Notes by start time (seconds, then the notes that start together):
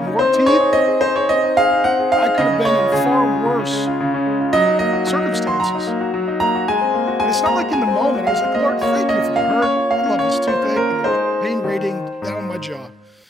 Already playing: C#3 C#4
0.07 D#4
0.19 C4 C5
0.34 D#4
0.46 G#4 C#5
0.60 D#4
0.73 C4 D#5
0.88 G#4
1.01 D#4 C5
1.16 G#4 C#5
1.29 C4 D#5
1.44 D#4
1.57 G#4 F5
1.71 D#4
1.84 C4 F#5
1.99 G#4
2.12 D#4 F5
2.26 G#4
2.38 C#3 D#5
2.53 C#4
2.65 G#3 C#5
2.78 F4
2.92 C#3 G#4
3.06 C#4
3.21 G#3
3.33 F4
3.45 C#3
3.59 C#4
3.73 G#3
3.87 F4
4.00 C#3
4.14 C#4
4.26 G#3
4.40 F4
4.53 F#3 D#5
4.67 D#4
4.79 A#3 D#5
4.93 F#4
5.07 F#3
5.19 D#4
5.33 A#3
5.47 F#4 C6
5.60 F#3 A#5
5.75 D#4
5.87 A#3
6.01 F#4
6.14 F#3
6.28 D#4
6.40 A#3 A#5
6.55 F#4
6.68 G#3 G#5
6.81 C4
6.94 A#3
7.07 F#4
7.20 G#3 G#5
7.35 C4
7.46 A#3 A#5
7.61 F#4
7.73 G#3 G#5
7.87 C4
8.02 A#3
8.15 F#4
8.27 G#3 F5
8.42 C4
8.55 A#3 D#5
8.69 F#4
8.81 A#3 C#5
8.95 C#4
9.09 A#3 D#5
9.23 F4
9.36 A#3 F5
9.50 C#4
9.62 A#3 C#5
9.76 F4
9.91 A#3 F5
10.06 C#4
10.19 A#3 C#5
10.34 F4
10.48 A#3 C5
10.63 C#4
10.76 A#3 A#4
10.91 F4
11.04 G#3 D#4 G#4 C5
11.64 D#3
12.22 G#2